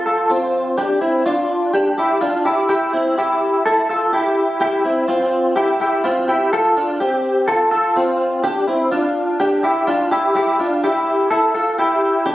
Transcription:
clean electric guitar
0.06 F4 A4
0.30 C4 F4
0.78 D4 G4
1.01 C4 E4
1.26 D4 F4
1.74 D4 G4
1.98 E4 G4
2.21 D4 F4
2.45 E4 G4
2.69 E4 G4
2.93 C4 E4
3.18 E4 G4
3.66 E4 A4
3.89 F4 A4
4.13 E4 G4
4.61 E4 G4
4.84 C4 E4
5.08 C4 F4
5.56 E4 G4
5.81 E4 G4
6.04 C4 F4
6.28 E4 G4
6.53 F4 A4
6.77 D4 F4
7.00 C4 G4
7.48 F4 A4
7.71 F4 A4
7.96 C4 F4
8.44 D4 G4
8.67 C4 E4
8.91 D4 F4
9.40 D4 G4
9.63 E4 G4
9.87 D4 F4
10.11 E4 G4
10.35 E4 G4
10.59 D4 F4
10.84 E4 G4
11.31 E4 A4
11.54 F4 A4
11.78 E4 G4
12.26 D4 G4

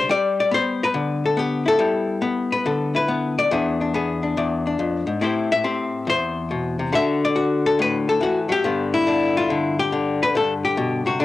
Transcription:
hollow-body jazz guitar
Already playing: G4
0.09 G3 D5
0.40 D5
0.51 B3 C5
0.83 A#4 B4
0.94 D3
1.26 A4
1.37 B3 G4
1.66 E4 A4
1.79 G3 E4
2.22 B3
2.52 B4
2.66 D3 A4
2.95 E4 B4
3.08 B3
3.39 D5
3.51 E2 B3 D4 G#4
3.81 D4
3.94 B3 G#4
4.23 D4
4.37 E2 D5
4.67 D4
4.79 F2
5.07 G#2
5.21 A2 C4 E4 G4 C5
5.52 E5
5.64 C4 G4
6.07 E2 C5
6.51 B2
6.79 C3
6.93 D3 F#4 A4 E5
7.25 D5
7.36 F#4
7.66 A4
7.79 A2 B4
8.09 A4
8.21 E3 F#4
8.49 F#3 G4
8.64 G2 D3 B3
8.94 E4
9.07 D3 D4
9.37 F4
9.50 D3
9.79 G4
9.92 D3
10.23 B4
10.35 G2 A4
10.65 G4
10.77 B2
11.06 C3 F#4
11.20 D3 D4

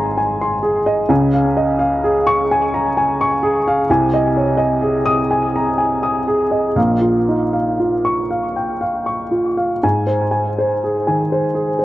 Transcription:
upright piano
Already playing: G#1 G#2 G#4 C#5 D#5 G#5 A#5 C6
0.18 G#5
0.41 C6
0.63 G#4
0.86 D#5
1.09 C#2 C#3 G#5
1.34 F5
1.57 D#5
1.79 F5
2.04 G#4
2.27 C#6
2.51 G#5
2.74 A#5
2.97 G#5
3.21 C#6
3.43 G#4
3.68 F5
3.90 C2 C3 G#5
4.14 D#5
4.37 C#5
4.57 D#5
4.82 G#4
5.06 D#6
5.31 G#5
5.56 A#5
5.78 G#5
6.03 D#6
6.28 G#4
6.51 D#5
6.76 A#1 A#2 F5
7.01 F4
7.29 D#4
7.53 F5
7.80 F4
8.05 C#6
8.31 F5
8.56 G5
8.81 F5
9.06 C#6
9.31 F4
9.57 F5
9.83 G#2 G#5
10.07 C5
10.31 G#5
10.58 C5
10.84 G#4
11.07 D#3 G#5
11.32 C5
11.55 G#4
11.79 C5

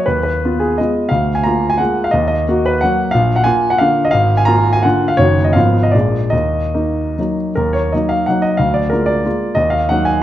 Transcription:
grand piano
0.06 D#2 B4
0.23 B4
0.45 B3 F4
0.60 G#4
0.78 G#3 B3 F4 D#5
1.09 D2 F5
1.35 G#5
1.44 A#3 F4 A#5
1.70 G#5
1.78 G#3 A#3 F4 F#5
2.04 F5
2.11 D#2 D#5
2.28 D#5
2.48 A#3 F#4
2.66 B4
2.81 F#3 A#3 F#4 F#5
3.11 A#1 F5
3.36 F#5
3.44 A#3 F4 G#5
3.70 F#5
3.78 D3 A#3 F4 F5
4.05 D#5
4.11 G#1 F5
4.37 G#5
4.45 A#3 F4 A#5
4.73 G#5
4.83 D3 A#3 F4 F#5
5.08 F5
5.17 F#1 D#3 A#3 F#4 C#5
5.44 D#5
5.53 G#1 F3 B3 F4 F5
5.83 D#5
5.92 A#1 G#3 A#3 F4 D5
6.30 D#2 D#5
6.74 A#3 D#4
7.19 F#3 A#3 D#4
7.55 D#2 A#4
7.73 C#5
7.92 F#3 A#3 D#4 D#5
8.09 F5
8.26 F#3 A#3 D#4 F#5
8.42 D#5
8.57 D2 F5
8.74 D5
8.90 G#3 A#3 F4 A#4
9.06 D5
9.25 G#3 A#3 F4
9.55 D#2 D#5
9.70 F5
9.89 F#3 A#3 D#4 F#5
10.05 G#5

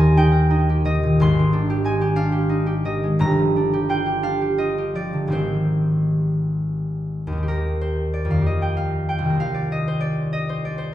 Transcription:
harp
Already playing: D#1 D#2 D#3 A#3 C4 D#4 G4 C5 G#5 C6
0.00 A#4
0.17 D#4 G5
0.32 A#4
0.51 D#4
0.69 G4
0.85 D#3 D#5
1.03 A#2
1.20 G#1 G#2 C6
1.39 D#3
1.53 D4
1.70 G4
1.84 D#4 G#5
2.01 G4
2.16 D4 F5
2.32 G4
2.49 D#4
2.66 G4
2.85 D#3 D#5
3.04 G#3
3.19 G1 G2 A#5
3.39 F3
3.56 D4
3.73 G4
3.89 F4 G5
4.06 G4
4.23 D4 F5
4.41 G4
4.58 F4 D#5
4.78 G4
4.95 F3 D5
5.13 D3
5.27 G#2 D#3 C4 G4
5.32 G#1 C5
7.27 D#2
7.32 D#3
7.38 C4
7.43 G4
7.48 A#4
7.81 C5
8.14 D5
8.25 F2
8.30 D#3 F5
8.35 A#3
8.41 G4
8.46 D#5
8.62 G5
8.77 F5
9.09 G5
9.19 C2
9.25 D#3
9.30 A#3
9.35 F4
9.40 F5
9.54 D5
9.72 D#5
9.88 C5
10.01 D5
10.33 D#5
10.49 C5
10.65 D5
10.78 C5

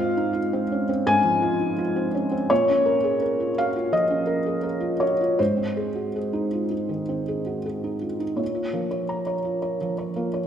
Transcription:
felt piano
Already playing: G#2 C4 F5
0.00 F4
0.17 D#4
0.33 F4
0.53 C4
0.72 C#4
0.89 C4
1.07 G#2 G#5
1.24 F3
1.42 F4
1.61 D#4
1.78 F4
1.96 C4
2.15 C#4
2.32 C4
2.50 A#2 C#5
2.69 C#4
2.86 A#4
3.04 G#4
3.22 A#4
3.40 F4
3.58 F#4 F5
3.76 F4
3.92 F3 D#5
4.10 C#4
4.27 A#4
4.46 G#4
4.63 A#4
4.80 F4
5.00 F#4 C#5
5.21 F4
5.39 G#2 C5
5.57 C4
5.77 G#4
5.95 F#4
6.16 G#4
6.33 D#4
6.53 F4
6.71 D#4
6.89 D#3
7.09 C4
7.28 G#4
7.46 F#4
7.66 G#4
7.84 D#4
8.01 F4
8.20 D#4
8.36 A#2 C#5
8.54 F4
8.73 F3 A#3
8.91 C#5
9.09 A#5
9.27 C#5
9.44 F4
9.62 C#5
9.81 F3 F4
9.98 C#5
10.16 A#3 F4
10.34 C#5

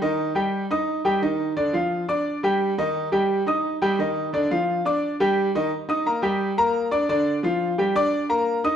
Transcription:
grand piano
0.02 D#3 D#4 D#5
0.35 G3 G4 G5
0.71 D#4 D#5 D#6
1.05 G3 G4 G5
1.22 D#3 D#4 D#5
1.56 D3 D4 D5
1.73 F3 F4 F5
2.09 D4 D5 D6
2.43 G3 G4 G5
2.78 D#3 D#4 D#5
3.12 G3 G4 G5
3.47 D#4 D#5 D#6
3.82 G3 G4 G5
3.99 D#3 D#4 D#5
4.33 D3 D4 D5
4.51 F3 F4 F5
4.85 D4 D5 D6
5.20 G3 G4 G5
5.55 D#3 D#4 D#5
5.89 D#4 D#5 D#6
6.06 A#3 A#4 A#5
6.22 G3 G4 G5
6.58 A#3 A#4 A#5
6.91 D4 D5 D6
7.09 D3 D4 D5
7.43 F3 F4 F5
7.78 G3 G4 G5
7.96 D4 D5 D6
8.29 A#3 A#4 A#5
8.64 D#4 D#5 D#6

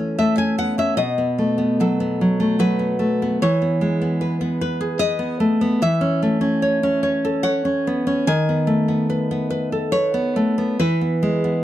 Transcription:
nylon-string guitar
Already playing: E3 A3
0.00 C#4
0.19 A3 E5
0.37 C#4 G#5
0.58 B3 F#5
0.78 C#4 E5
0.97 B2 D#5
1.18 B3
1.38 A3
1.58 B3
1.80 F#3 A4
2.00 B3
2.21 F#3
2.40 A3
2.59 F#3 B4
2.79 B3
2.99 A3
3.22 B3
3.42 E3 C#5
3.62 B3
3.81 G#3
4.02 B3
4.21 B4
4.41 B3
4.61 B4
4.81 G#4
4.99 B4 D#5
5.19 B3
5.40 A3
5.61 B3
5.82 E3 E5
6.01 C#4
6.22 A3
6.41 C#4
6.62 C#5
6.83 C#4
7.03 C#5
7.25 A4
7.43 C#5 F#5
7.65 C#4
7.87 B3
8.07 C#4
8.27 D#3 G#5
8.49 B3
8.67 A3
8.88 B3
9.10 B4
9.31 B3
9.50 B4
9.72 A4
9.92 B4 C#5
10.14 B3
10.36 A3
10.58 B3
10.80 E3 B4
11.01 B3
11.23 G#3
11.44 B3

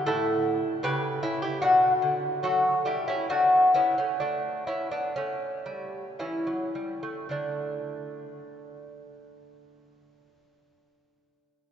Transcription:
lute
0.06 A2 E4 A4
0.83 C#3 G4 B4
1.23 C#4 E4
1.42 E4 G4
1.62 B2 D4 F#4
2.02 D3
2.43 F#3 F#4 A4
2.85 G3 E4 G4
3.08 C#4 E4
3.29 A3 D4 F#4
3.74 B3 C#4 E4
3.98 A3 C#4
4.20 A3 D4
4.67 C#4 E4
4.91 B3 D4
5.16 A3 C#4
5.66 G3
6.19 E3 C#4 E4
6.47 F#3
6.75 G3
7.03 A3
7.29 D3 A3 D4

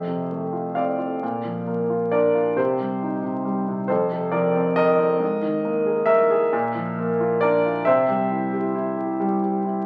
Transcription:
grand piano
Already playing: F2 C5 E5
0.07 C3
0.32 A3
0.53 F4
0.75 C4 D5 F5
0.99 F4
1.23 A#2
1.45 F3
1.67 A#3
1.90 F4
2.12 D4 A#4 D5
2.35 F4
2.56 C3 G4 C5
2.80 G3
3.03 D#4
3.23 C3
3.45 G3
3.68 C3
3.88 F2 A4 C5
4.11 C3
4.32 F3 A#4 D5
4.55 C4
4.76 A#4 D#5
4.98 C4
5.20 G#2
5.42 D#3
5.65 A#3
5.86 G#4
6.06 A#4 E5
6.30 G#4
6.53 A#2
6.75 F3
6.98 A#3
7.20 F4
7.41 D4 A#4 D5
7.65 F4
7.85 C3 C5 E5
8.08 G3
8.31 E4
8.53 G4
8.75 E4
8.97 G4
9.20 G3
9.42 G4
9.64 E4

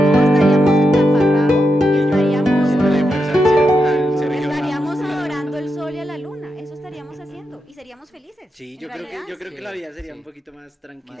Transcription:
nylon-string guitar
Already playing: D3 G3
0.14 B3
0.41 G3
0.66 G4
0.93 B4
1.20 G4
1.49 B4
1.81 G4
2.12 G3
2.46 B3
2.80 G3
3.11 D3
3.34 F#4
3.45 A4
3.57 D5
3.68 F#5

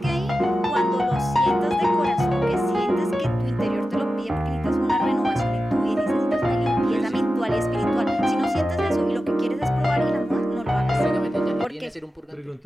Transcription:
grand piano
0.04 C#2
0.29 F5
0.39 F#3 G#3 A#3 F4
0.43 F#5
0.64 A5
0.75 F#3 G#3 A#3 F4 A#5
1.00 F#5
1.11 C#2
1.16 G#5
1.36 A#5
1.46 F#3 G#3 A#3 F4
1.50 F#5
1.71 G#5
1.81 F#3 G#3 A#3 F4 A#5
2.05 G#5
2.18 C#2 F3 F#5
2.32 C#5
2.42 A#4
2.53 F#3 G#3 A#3 F4 F#4
2.75 G#4
2.88 F#3 G#3 A#3 F4 A#4
3.13 C#5
3.24 A#1
3.59 G#3 A#3 C4 D4
3.93 G#3 A#3 C4 D4
4.29 D#2
4.64 G#3 C4 C#4 D#4 F4
4.90 A#5
5.00 G#3 C4 C#4 D#4 F4 G5
5.04 G#5
5.25 G5
5.35 A#1
5.39 F5
5.71 G#3 C4 C#4 D#4 F4
5.97 D#5
6.06 G#3 C4 C#4 D#4 F4 C#5
6.32 D#5
6.42 A#1 A#2 F5
6.66 G#5
6.77 G#3 C4 C#4 D#4 F4
7.13 G#3 C4 C#4 D#4 F4
7.48 A#1 A#2 D#5
7.75 G#4
7.82 G#3 C4 C#4 D#4 F4
7.87 C#5
8.07 F5
8.19 G#3 C4 C#4 D#4 F4
8.23 G5
8.43 F5
8.55 F2 D#5
8.79 G4
8.90 G3 A#3 D4 D#4 F4
9.27 G3 A#3 D4 D#4 F4
9.61 C2 F#5
9.84 F5
9.96 G3 A#3 D4 D#4 F4 D#5
10.30 G3 A#3 D4 D#4 F4
10.66 C2 F#5
10.89 F5
10.99 G3 A#3 D4 D#4 F4
11.03 D#5
11.34 G3 A#3 D4 D#4 F4
11.61 F5

